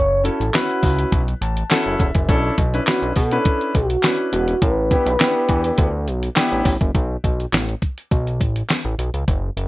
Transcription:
0.00 0.30 F#1 loud
0.00 0.22 C#5 loud
0.24 0.41 C#4 medium
0.24 0.42 E4 medium
0.24 0.42 F#4 medium
0.24 0.42 A4 medium
0.24 0.55 A4 loud
0.24 closed hi-hat medium
0.40 0.51 A1 medium
0.40 closed hi-hat medium
0.54 1.19 C#4 loud
0.54 1.19 E4 medium
0.54 1.12 F#4 medium
0.54 1.19 F#4 medium
0.54 1.20 B4 loud
0.54 snare loud
0.54 clap medium
0.54 closed hi-hat medium
0.70 closed hi-hat soft
0.83 1.05 C#2 loud
0.83 kick loud
0.83 open hi-hat medium
0.99 closed hi-hat medium
1.12 1.34 B1 loud
1.12 kick loud
1.12 closed hi-hat medium
1.28 closed hi-hat soft
1.41 1.64 A1 loud
1.41 1.69 A5 medium
1.41 closed hi-hat medium
1.57 closed hi-hat medium
1.70 2.03 C#4 loud
1.70 2.03 E4 loud
1.70 2.03 F#4 loud
1.70 2.03 A4 loud
1.70 1.98 F#5 medium
1.70 snare loud
1.70 clap loud
1.70 closed hi-hat loud
1.86 1.96 F#1 loud
1.99 2.11 E1 loud
1.99 2.27 E5 medium
1.99 kick medium
1.99 closed hi-hat medium
2.15 2.30 F#1 medium
2.15 kick loud
2.15 closed hi-hat medium
2.28 2.51 B1 loud
2.28 2.53 C#4 loud
2.28 2.54 D4 medium
2.28 2.54 E4 loud
2.28 2.54 A4 loud
2.28 kick loud
2.28 closed hi-hat medium
2.58 2.80 B1 loud
2.58 kick loud
2.58 closed hi-hat medium
2.74 2.81 C#4 medium
2.74 2.81 D4 medium
2.74 2.81 E4 medium
2.74 2.82 B4 medium
2.74 closed hi-hat medium
2.87 3.12 C#4 medium
2.87 3.12 D4 medium
2.87 3.12 E4 medium
2.87 3.01 F#4 medium
2.87 3.12 B4 medium
2.87 snare loud
2.87 clap medium
2.87 closed hi-hat medium
3.02 3.13 B1 loud
3.02 closed hi-hat soft
3.16 3.38 B2 loud
3.16 3.71 A4 loud
3.16 kick medium
3.16 open hi-hat medium
3.31 3.72 C#4 medium
3.31 3.72 D4 medium
3.31 3.72 E4 medium
3.31 3.72 B4 loud
3.31 closed hi-hat medium
3.45 kick loud
3.45 closed hi-hat medium
3.61 closed hi-hat soft
3.75 3.97 B1 loud
3.75 4.29 F#4 loud
3.75 kick medium
3.75 closed hi-hat medium
3.90 closed hi-hat medium
4.03 4.53 C#4 medium
4.03 4.53 D4 medium
4.03 4.53 E4 medium
4.03 4.53 B4 medium
4.03 snare loud
4.03 clap loud
4.03 closed hi-hat loud
4.33 4.55 E1 loud
4.33 4.60 F#4 medium
4.33 closed hi-hat medium
4.48 closed hi-hat medium
4.62 4.96 A1 loud
4.62 6.33 B4 loud
4.62 kick loud
4.62 closed hi-hat medium
4.91 5.08 B3 medium
4.91 5.08 D4 medium
4.91 5.08 E4 medium
4.91 5.08 G4 medium
4.91 kick loud
4.91 closed hi-hat medium
5.06 5.17 B1 medium
5.06 closed hi-hat medium
5.20 5.85 B3 medium
5.20 5.27 C#4 medium
5.20 5.86 E4 medium
5.20 5.86 G4 loud
5.20 snare loud
5.20 clap medium
5.20 closed hi-hat medium
5.27 5.89 D4 medium
5.49 5.71 E2 loud
5.49 kick loud
5.49 closed hi-hat medium
5.64 closed hi-hat medium
5.78 6.09 D2 loud
5.78 kick loud
5.78 closed hi-hat medium
6.07 6.30 B1 medium
6.07 closed hi-hat medium
6.23 closed hi-hat medium
6.36 6.69 B3 loud
6.36 6.69 D4 medium
6.36 6.69 E4 loud
6.36 6.69 G4 loud
6.36 snare loud
6.36 clap loud
6.36 closed hi-hat loud
6.52 6.62 A1 medium
6.52 closed hi-hat soft
6.65 6.77 A1 loud
6.65 kick medium
6.65 open hi-hat medium
6.81 6.91 F#1 medium
6.81 kick medium
6.81 closed hi-hat medium
6.95 7.17 B1 loud
6.95 kick loud
6.95 closed hi-hat medium
7.24 7.46 B1 medium
7.24 kick medium
7.24 closed hi-hat medium
7.40 closed hi-hat medium
7.53 7.75 A1 medium
7.53 snare loud
7.53 clap medium
7.53 closed hi-hat medium
7.69 closed hi-hat soft
7.82 kick medium
7.82 closed hi-hat medium
7.98 closed hi-hat soft
8.11 8.42 B1 medium
8.11 kick loud
8.11 closed hi-hat medium
8.27 closed hi-hat soft
8.40 8.63 A1 medium
8.40 kick medium
8.40 closed hi-hat medium
8.56 closed hi-hat medium
8.70 snare loud
8.70 clap medium
8.70 closed hi-hat medium
8.85 8.95 A1 medium
8.99 9.10 B1 medium
8.99 closed hi-hat medium
9.14 9.24 C#2 medium
9.14 closed hi-hat soft
9.28 9.50 F#1 loud
9.28 kick loud
9.28 closed hi-hat medium
9.57 9.67 F#1 loud
9.57 closed hi-hat medium

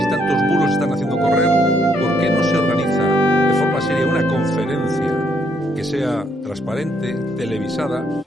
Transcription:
0.00 0.21 B1 medium
0.00 0.16 G3 medium
0.00 0.16 D4 medium
0.00 0.18 A5 medium
0.00 0.21 A5 medium
0.19 1.06 G1 medium
0.19 1.08 G3 medium
0.19 1.05 D4 medium
0.19 0.78 G5 medium
0.19 0.80 G5 medium
1.06 1.93 A1 medium
1.06 1.52 A3 medium
1.06 1.93 C4 medium
1.06 1.91 F5 medium
1.06 1.96 F5 loud
1.50 1.96 G3 medium
1.94 2.85 A1 medium
1.94 2.82 F3 medium
1.94 2.84 C4 medium
1.94 2.85 D5 medium
1.94 2.82 D5 loud
2.83 3.72 G1 medium
2.83 3.29 G3 medium
2.83 3.71 B3 medium
2.83 3.74 G4 loud
2.83 3.72 G4 medium
3.27 3.74 F3 medium
3.72 4.66 A1 medium
3.72 4.64 E3 medium
3.72 4.63 C4 medium
3.72 4.35 C5 medium
4.34 4.65 A4 medium
4.34 4.67 A4 medium
4.65 5.58 G1 medium
4.65 5.61 E3 medium
4.65 5.41 C4 medium
4.65 5.57 G4 medium
4.65 5.59 G4 medium
5.58 6.20 G1 medium
5.58 6.22 D3 medium
5.58 5.73 E4 medium
5.91 6.24 D4 soft
6.22 6.52 C4 soft
6.52 7.44 C2 soft
6.52 7.39 E3 soft
6.52 7.44 G3 medium
6.52 7.39 C5 soft
7.42 8.23 B1 soft
7.42 8.23 E3 soft
7.42 7.90 C4 soft
7.42 8.23 G4 soft
7.42 8.23 C5 soft
7.88 8.05 E4 soft
8.03 8.23 D4 soft

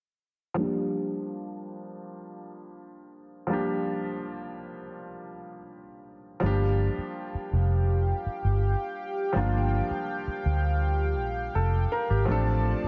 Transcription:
0.54 3.44 F3 medium
0.54 3.45 G3 medium
0.54 3.46 A#3 medium
0.59 3.47 D4 medium
0.59 3.48 G4 medium
3.47 6.37 F3 medium
3.47 6.38 G3 medium
3.47 6.39 A#3 medium
3.52 6.39 D4 medium
3.52 6.40 G4 medium
6.40 6.87 G1 loud
6.40 9.30 F3 medium
6.40 9.31 G3 medium
6.40 9.31 A#3 medium
6.40 12.24 G4 medium
6.40 12.24 F5 medium
6.40 12.24 G5 medium
6.44 9.32 D4 medium
6.44 9.33 G4 medium
6.98 muted fingered electric bass stroke soft
7.35 muted fingered electric bass stroke soft
7.53 8.12 F1 medium
8.26 muted fingered electric bass stroke soft
8.44 8.74 G1 medium
9.33 9.80 G1 medium
9.33 12.23 F3 medium
9.33 12.23 G3 medium
9.33 12.24 A#3 medium
9.37 12.25 D4 medium
9.37 12.26 F4 medium
9.91 muted fingered electric bass stroke soft
10.27 muted fingered electric bass stroke soft
10.46 11.19 D2 medium
11.19 11.48 A#1 medium
11.55 11.85 F1 medium
11.55 11.90 A4 medium
11.92 12.09 A#4 medium
12.10 12.25 G#1 medium
12.10 12.45 G4 medium
12.25 12.73 A1 loud
12.25 12.87 F3 medium
12.25 12.87 A3 medium
12.25 12.87 C4 medium
12.25 12.87 F4 medium
12.25 12.87 D5 medium
12.25 12.87 A5 medium
12.30 12.87 D4 medium
12.30 12.87 A4 medium
12.84 muted fingered electric bass stroke soft

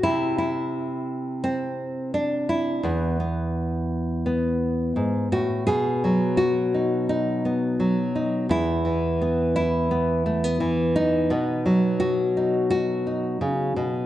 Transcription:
0.03 2.80 C3 medium
0.03 0.37 E4 loud
0.38 2.14 E4 medium
1.44 2.14 C4 medium
2.14 2.84 D4 medium
2.49 5.32 E4 medium
2.83 4.96 E2 medium
2.83 3.19 B3 soft
3.20 4.25 B3 soft
4.26 5.63 B3 soft
4.96 5.32 G#2 medium
5.32 5.67 A2 medium
5.32 5.66 F#4 medium
5.67 8.50 B2 medium
5.67 6.37 G#4 loud
6.04 7.78 F#3 medium
6.37 7.79 F#4 medium
6.74 7.08 D#4 soft
7.09 8.14 D#4 medium
7.45 9.21 B3 soft
7.80 8.46 F#3 medium
8.15 8.46 D#4 soft
8.49 11.30 E2 medium
8.49 9.55 E4 loud
8.85 10.59 E3 medium
9.21 9.90 B3 soft
9.56 11.31 E4 medium
9.91 10.25 B3 soft
10.26 10.44 A3 soft
10.44 11.30 B3 soft
10.60 11.30 E3 medium
10.96 12.36 D#4 medium
11.30 13.41 B2 medium
11.30 14.05 B3 medium
11.66 14.05 F#3 medium
12.00 12.69 F#4 medium
12.37 13.05 D#4 soft
12.70 14.05 F#4 medium
13.07 14.05 D#4 soft
13.41 13.76 C#3 medium
13.76 14.05 B2 medium

